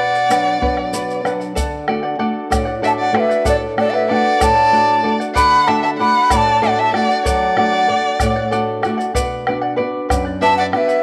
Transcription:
Already playing: B2 D5 F#5
0.00 B4 D5 F#5
0.15 D5 F#5, bombo rim, shaker
0.29 F#3 B3 D4 B4 D5 F#5, bombo rim, shaker
0.47 bombo rim
0.61 F#3 B3 D4 B4 D5 F#5, bombo rim, bombo low
0.77 D5 F#5, bombo rim
0.93 B4 D5 F#5, shaker
1.10 shaker
1.24 F#3 B3 D4 B4 D5 F#5, bombo rim, shaker
1.40 D5 F#5, shaker
1.55 D3 A4 D5 F#5, bombo rim, bombo low, shaker
1.88 A3 D4 F#4 A4 D5 F#5, bombo rim
2.03 D5 F#5
2.19 A3 D4 F#4 A4 D5 F#5, bombo rim
2.50 A2 A4 D5 F#5, bombo rim, bombo low, shaker
2.65 D5 F#5
2.82 A3 D4 F#4 A4 D5 E5 F#5, bombo rim, shaker
2.87 A5
2.99 D5 F#5
3.13 A3 D4 F#4 A4 B4 D5 F#5, bombo rim
3.20 E5
3.29 D5 F#5, shaker
3.45 A2 A4 D5 F#5, bombo rim, bombo low, shaker
3.49 D5
3.77 A3 D4 F#4 A4 D5 F#5, bombo rim
3.90 B4 D5 F#5
3.94 D5 E5
4.09 A3 D4 F#4 A4 D5 F#5 G5, bombo rim
4.16 F#5
4.40 A2 A4 D5 F#5 A5, bombo rim, bombo low, shaker
4.55 D5 F#5
4.72 A3 D4 F#4 A4 D5 F#5, shaker
5.04 A3 D4 F#4 A4 D5 F#5
5.20 D5 F#5, shaker
5.35 D3 A4 D5 F#5 B5, bombo rim, bombo low, shaker
5.67 A3 D4 F#4 A4 D5 E5 F#5 A5, bombo rim
5.83 D5 E5 F#5 A5
5.98 A3 D4 F#4 A4 D5 F#5 B5, bombo rim
6.30 A2 A4 D5 F#5 B5, bombo rim, bombo low, shaker
6.37 A5
6.47 D5 F#5
6.62 A3 D4 F#4 A4 D5 F#5, bombo rim, shaker
6.79 E5 A5
6.93 A3 D4 F#4 A4 D5 F#5, bombo rim
7.09 D5 F#5, shaker
7.25 F#3 A4 D5 F#5, bombo low, shaker
7.56 A3 D4 F#4 A4 D5 F#5, bombo rim
7.72 D5 F#5
7.88 A3 D4 F#4 A4 D5 F#5
8.20 A2 A4 D5 F#5, bombo rim, bombo low, shaker
8.36 D5 F#5
8.51 A3 D4 F#4 A4 D5 F#5, shaker
8.83 A3 D4 F#4 A4 D5 F#5, bombo rim, shaker
8.98 D5 F#5, shaker
9.15 B2 B4 D5 F#5, bombo rim, bombo low, shaker
9.47 B3 D4 F#4 B4 D5 F#5, bombo rim
9.62 D5 F#5
9.76 B3 D4 F#4 B4 D5 F#5, bombo rim
10.09 F#2 B4 D5 F#5, bombo rim, bombo low, shaker
10.25 D5 F#5
10.41 B3 D4 F#4 B4 D5 E5 F#5 A5, bombo rim, shaker
10.57 D5 F#5
10.72 B3 D4 F#4 B4 D5 F#5, bombo rim
10.77 E5
10.88 D5 F#5, shaker

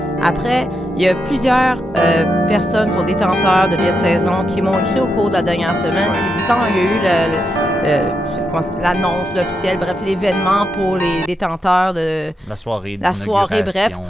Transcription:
Already playing: D3 E5
0.18 G4
1.08 G4 A#4
1.97 F3 D5
2.88 D4 A4
3.33 G5
3.78 G3 D4 A#4 F5
4.73 A3 E5
5.68 D4 D5 F5
5.92 G5
6.14 A5
6.39 A#5
6.61 A3 E4 C#5 A5
6.87 G5
7.09 F5
7.33 E5
7.56 D4 D5
8.49 F4
8.94 G5
9.42 F4 A4 F5
10.32 D4 G5
11.00 A#5
11.22 A5

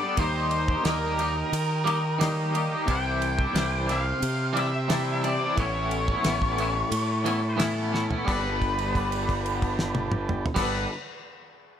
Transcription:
Already playing: G3 D5 G5 A5 B5
0.00 B3 D4 A4
0.16 D#2 D#3 G3 A#3 D#4 G4 C5 D#5 A#5 D#6, kick, ride
0.34 A#3 D#4 G4
0.51 ride
0.68 A#3 D#4 G4, kick
0.84 D#2 D#3 G3 A#3 D#4 G4 A#4, snare, ride
1.17 G3 A#3 D#4 G4, ride
1.35 muted clean electric guitar stroke
1.52 D#3, ride
1.84 G3 A#3 D#4 G4, ride
2.02 muted clean electric guitar stroke
2.19 D#3 G3 A#3 D#4 G4, snare, ride
2.52 G3 A#3 D#4 G4, ride
2.70 A#3 D#4 G4
2.86 C2 C3 E3 G3 D4 E4 C6 D6, kick, ride
2.91 G5
3.04 G3 D4 E4
3.22 ride
3.37 G3 D4 E4, kick
3.53 C2 C3 E3 G3 D4 E4, snare, ride
3.86 E3 G3 D4 E4, snare, ride
3.92 F5
4.04 muted clean electric guitar stroke
4.22 C3, ride
4.53 E3 G3 D4 E4, ride
4.59 E5
4.72 muted clean electric guitar stroke
4.88 C3 E3 G3 D4 E4, snare, ride
5.22 E3 G3 D4 E4 D5, ride
5.39 G3 D4 E4
5.56 A1 A2 E3 B3 C#4 E4 A5 C#6, kick, ride
5.60 C#5 B5
5.73 B3 C#4 E4
5.91 ride
6.07 B3 C#4 E4, kick
6.23 A1 A2 E3 B3 C#4 E4, snare, ride
6.42 kick
6.58 E3 B3 C#4 E4, ride
6.75 muted clean electric guitar stroke
6.91 A2, ride
7.24 E3 B3 C#4 E4, ride
7.42 muted clean electric guitar stroke
7.56 A2 E3 B3 C#4 E4, snare, ride
7.91 E3 B3 C#4 E4, snare
8.09 B3 C#4 E4, floor tom
8.25 G1 G3 B3 D4 A4 B4, kick, crash
8.29 B4 D5 G5 A5
8.62 kick, crash
8.79 crash
8.95 kick, crash
9.12 crash
9.29 kick, crash
9.46 crash
9.62 kick, crash
9.79 snare
9.95 high tom
10.12 mid tom
10.29 mid tom
10.46 floor tom
10.54 G1 G3 B3 D4 A4 B4, kick, snare, crash
10.59 B4 D5 G5 A5

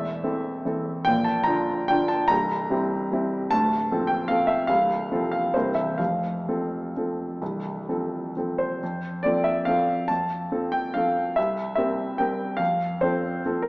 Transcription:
Already playing: E1 E2 E5
0.24 E3 C4 A4
0.65 E3 C4 A4
1.05 A#1 A#2 G5
1.24 A5
1.44 D3 D4 F4 A#5
1.88 D3 D4 F4 G5
2.08 A5
2.28 C1 C2 A#5
2.70 G3 C4 E4
3.12 G3 C4 E4
3.51 D1 D2 A5
3.91 F3 C4 A4
4.07 G5
4.28 F3 C4 A4 F5
4.47 E5
4.67 C1 C2 F5
5.11 F3 C4 A4
5.32 F5
5.54 C1 C2 E3 C4 A#4 C5
5.75 E5
5.98 F1 F2 F5
6.48 F3 C4 A4
6.97 F3 C4 A4
7.41 C1 C2
7.89 F3 C4 A4
8.37 F3 C4 A4
8.58 C5
8.83 F2
9.23 F3 C4 A4 D5
9.44 E5
9.65 F3 C4 A4 F5
10.08 F2 A5
10.52 F3 C4 A4
10.72 G5
10.94 F3 C4 A4 F5
11.36 C2 E5
11.75 G3 C4 A#4 E5
12.18 G3 C4 A#4 G5
12.57 F2 F5
13.01 F3 C4 A4 C5
13.45 F3 C4 A4
13.62 A#4

